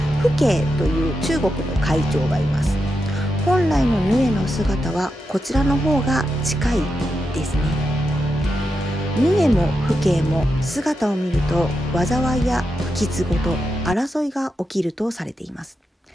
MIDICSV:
0, 0, Header, 1, 4, 480
1, 0, Start_track
1, 0, Key_signature, -1, "minor"
1, 0, Tempo, 722022
1, 1776, Time_signature, 4, 2, 24, 8
1, 9263, End_track
2, 0, Start_track
2, 0, Title_t, "Distorted electric guitar"
2, 0, Program_c, 0, 30
2, 0, Note_on_c, 0, 38, 114
2, 567, Note_off_c, 0, 38, 0
2, 570, Note_on_c, 0, 41, 108
2, 1166, Note_off_c, 0, 41, 0
2, 1172, Note_on_c, 0, 38, 105
2, 1766, Note_off_c, 0, 38, 0
2, 1769, Note_on_c, 0, 43, 109
2, 2485, Note_off_c, 0, 43, 0
2, 2493, Note_on_c, 0, 38, 113
2, 3085, Note_off_c, 0, 38, 0
2, 3088, Note_on_c, 0, 48, 99
2, 3204, Note_off_c, 0, 48, 0
2, 3691, Note_on_c, 0, 38, 108
2, 4413, Note_off_c, 0, 38, 0
2, 4413, Note_on_c, 0, 41, 112
2, 5006, Note_off_c, 0, 41, 0
2, 5011, Note_on_c, 0, 38, 103
2, 5620, Note_off_c, 0, 38, 0
2, 5620, Note_on_c, 0, 43, 112
2, 6330, Note_off_c, 0, 43, 0
2, 6336, Note_on_c, 0, 38, 117
2, 6929, Note_off_c, 0, 38, 0
2, 6936, Note_on_c, 0, 48, 105
2, 7048, Note_off_c, 0, 48, 0
2, 7535, Note_on_c, 0, 38, 120
2, 8249, Note_off_c, 0, 38, 0
2, 8255, Note_on_c, 0, 41, 106
2, 8850, Note_off_c, 0, 41, 0
2, 8856, Note_on_c, 0, 38, 108
2, 9263, Note_off_c, 0, 38, 0
2, 9263, End_track
3, 0, Start_track
3, 0, Title_t, "Fingered electric bass"
3, 0, Program_c, 1, 33
3, 0, Note_on_c, 1, 26, 100
3, 546, Note_off_c, 1, 26, 0
3, 567, Note_on_c, 1, 29, 99
3, 1145, Note_off_c, 1, 29, 0
3, 1170, Note_on_c, 1, 26, 101
3, 1746, Note_off_c, 1, 26, 0
3, 1770, Note_on_c, 1, 31, 107
3, 2466, Note_off_c, 1, 31, 0
3, 2492, Note_on_c, 1, 26, 98
3, 3067, Note_off_c, 1, 26, 0
3, 3093, Note_on_c, 1, 36, 104
3, 3205, Note_off_c, 1, 36, 0
3, 3692, Note_on_c, 1, 26, 95
3, 4387, Note_off_c, 1, 26, 0
3, 4411, Note_on_c, 1, 29, 85
3, 4986, Note_off_c, 1, 29, 0
3, 5012, Note_on_c, 1, 26, 107
3, 5587, Note_off_c, 1, 26, 0
3, 5615, Note_on_c, 1, 31, 102
3, 6308, Note_off_c, 1, 31, 0
3, 6333, Note_on_c, 1, 26, 90
3, 6908, Note_off_c, 1, 26, 0
3, 6933, Note_on_c, 1, 36, 104
3, 7045, Note_off_c, 1, 36, 0
3, 7539, Note_on_c, 1, 26, 100
3, 8232, Note_off_c, 1, 26, 0
3, 8255, Note_on_c, 1, 29, 97
3, 8830, Note_off_c, 1, 29, 0
3, 8857, Note_on_c, 1, 26, 99
3, 9263, Note_off_c, 1, 26, 0
3, 9263, End_track
4, 0, Start_track
4, 0, Title_t, "Drums"
4, 89, Note_on_c, 9, 49, 63
4, 156, Note_off_c, 9, 49, 0
4, 330, Note_on_c, 9, 49, 87
4, 396, Note_off_c, 9, 49, 0
4, 569, Note_on_c, 9, 49, 60
4, 570, Note_on_c, 9, 36, 110
4, 635, Note_off_c, 9, 49, 0
4, 636, Note_off_c, 9, 36, 0
4, 808, Note_on_c, 9, 49, 83
4, 820, Note_on_c, 9, 38, 115
4, 875, Note_off_c, 9, 49, 0
4, 886, Note_off_c, 9, 38, 0
4, 1053, Note_on_c, 9, 49, 64
4, 1120, Note_off_c, 9, 49, 0
4, 1170, Note_on_c, 9, 36, 106
4, 1237, Note_off_c, 9, 36, 0
4, 1289, Note_on_c, 9, 49, 96
4, 1355, Note_off_c, 9, 49, 0
4, 1531, Note_on_c, 9, 49, 63
4, 1597, Note_off_c, 9, 49, 0
4, 1771, Note_on_c, 9, 36, 122
4, 1771, Note_on_c, 9, 49, 96
4, 1838, Note_off_c, 9, 36, 0
4, 1838, Note_off_c, 9, 49, 0
4, 1902, Note_on_c, 9, 38, 35
4, 1968, Note_off_c, 9, 38, 0
4, 2009, Note_on_c, 9, 49, 66
4, 2075, Note_off_c, 9, 49, 0
4, 2251, Note_on_c, 9, 49, 93
4, 2318, Note_off_c, 9, 49, 0
4, 2492, Note_on_c, 9, 36, 100
4, 2493, Note_on_c, 9, 49, 61
4, 2558, Note_off_c, 9, 36, 0
4, 2560, Note_off_c, 9, 49, 0
4, 2733, Note_on_c, 9, 49, 96
4, 2744, Note_on_c, 9, 38, 117
4, 2800, Note_off_c, 9, 49, 0
4, 2811, Note_off_c, 9, 38, 0
4, 2972, Note_on_c, 9, 49, 64
4, 3039, Note_off_c, 9, 49, 0
4, 3092, Note_on_c, 9, 36, 111
4, 3158, Note_off_c, 9, 36, 0
4, 3214, Note_on_c, 9, 49, 100
4, 3280, Note_off_c, 9, 49, 0
4, 3455, Note_on_c, 9, 49, 66
4, 3522, Note_off_c, 9, 49, 0
4, 3692, Note_on_c, 9, 36, 109
4, 3692, Note_on_c, 9, 49, 89
4, 3758, Note_off_c, 9, 36, 0
4, 3759, Note_off_c, 9, 49, 0
4, 3931, Note_on_c, 9, 49, 56
4, 3997, Note_off_c, 9, 49, 0
4, 4170, Note_on_c, 9, 49, 85
4, 4237, Note_off_c, 9, 49, 0
4, 4411, Note_on_c, 9, 49, 60
4, 4412, Note_on_c, 9, 36, 98
4, 4477, Note_off_c, 9, 49, 0
4, 4478, Note_off_c, 9, 36, 0
4, 4650, Note_on_c, 9, 49, 84
4, 4662, Note_on_c, 9, 38, 117
4, 4717, Note_off_c, 9, 49, 0
4, 4728, Note_off_c, 9, 38, 0
4, 4891, Note_on_c, 9, 49, 67
4, 4957, Note_off_c, 9, 49, 0
4, 5012, Note_on_c, 9, 36, 109
4, 5078, Note_off_c, 9, 36, 0
4, 5133, Note_on_c, 9, 49, 85
4, 5199, Note_off_c, 9, 49, 0
4, 5373, Note_on_c, 9, 49, 60
4, 5439, Note_off_c, 9, 49, 0
4, 5612, Note_on_c, 9, 36, 110
4, 5613, Note_on_c, 9, 49, 84
4, 5679, Note_off_c, 9, 36, 0
4, 5679, Note_off_c, 9, 49, 0
4, 5854, Note_on_c, 9, 49, 70
4, 5921, Note_off_c, 9, 49, 0
4, 6093, Note_on_c, 9, 49, 88
4, 6159, Note_off_c, 9, 49, 0
4, 6333, Note_on_c, 9, 36, 100
4, 6336, Note_on_c, 9, 49, 62
4, 6399, Note_off_c, 9, 36, 0
4, 6402, Note_off_c, 9, 49, 0
4, 6572, Note_on_c, 9, 49, 103
4, 6583, Note_on_c, 9, 38, 108
4, 6638, Note_off_c, 9, 49, 0
4, 6650, Note_off_c, 9, 38, 0
4, 6814, Note_on_c, 9, 49, 75
4, 6880, Note_off_c, 9, 49, 0
4, 6934, Note_on_c, 9, 36, 100
4, 7001, Note_off_c, 9, 36, 0
4, 7059, Note_on_c, 9, 49, 92
4, 7125, Note_off_c, 9, 49, 0
4, 7296, Note_on_c, 9, 49, 69
4, 7362, Note_off_c, 9, 49, 0
4, 7537, Note_on_c, 9, 36, 113
4, 7540, Note_on_c, 9, 49, 99
4, 7603, Note_off_c, 9, 36, 0
4, 7606, Note_off_c, 9, 49, 0
4, 7783, Note_on_c, 9, 49, 64
4, 7849, Note_off_c, 9, 49, 0
4, 8017, Note_on_c, 9, 49, 87
4, 8083, Note_off_c, 9, 49, 0
4, 8256, Note_on_c, 9, 49, 64
4, 8257, Note_on_c, 9, 36, 99
4, 8323, Note_off_c, 9, 36, 0
4, 8323, Note_off_c, 9, 49, 0
4, 8498, Note_on_c, 9, 49, 88
4, 8509, Note_on_c, 9, 38, 109
4, 8564, Note_off_c, 9, 49, 0
4, 8575, Note_off_c, 9, 38, 0
4, 8739, Note_on_c, 9, 49, 60
4, 8806, Note_off_c, 9, 49, 0
4, 8858, Note_on_c, 9, 36, 121
4, 8924, Note_off_c, 9, 36, 0
4, 8979, Note_on_c, 9, 49, 84
4, 9045, Note_off_c, 9, 49, 0
4, 9218, Note_on_c, 9, 49, 54
4, 9263, Note_off_c, 9, 49, 0
4, 9263, End_track
0, 0, End_of_file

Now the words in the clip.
父兄という中国の会長がいます。本来のヌエの姿はこちらの方が近いですね。ヌエも父兄も姿を見ると災いや不吉ごと争いが起きるとされています。